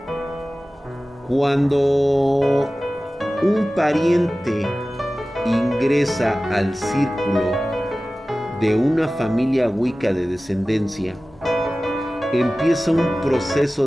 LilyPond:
<<
  \new Staff \with { instrumentName = "Grand piano" } { \time 3/4 \key b \dorian \tempo 4 = 80 b'2 r4 | b'16 a'16 b'8 cis''16 d''16 cis''8 b'8 a'16 cis''16 | b'8 d''16 a'16 b'16 cis''16 b'8 a'16 gis'16 fis'8 | \key e \major gis'8 b'16 dis''16 cis''16 b'16 a'8 gis'8 fis'8 |
e'2~ e'8 r8 | \key a \major <e' b'>16 <cis' a'>16 <d' b'>8 <e' cis''>16 <fis' d''>16 <e' cis''>8 <d' b'>8 <cis' a'>16 <e' cis''>16 | }
  \new Staff \with { instrumentName = "Grand piano" } { \clef bass \time 3/4 \key b \dorian << { r2. | cis'2 cis'4 | b2. | \key e \major b4 cis'4 b4 |
b2. | \key a \major <a, e a cis'>2 <fis, fis a cis'>4 | } \\ { <e b e'>4 b,4 e,4 | a,4 gis,4 fis,4 | b,4 a,4 fis,4 | gis,4 a,4 b,4 |
e4 cis4 dis4 | r2. | } >> }
>>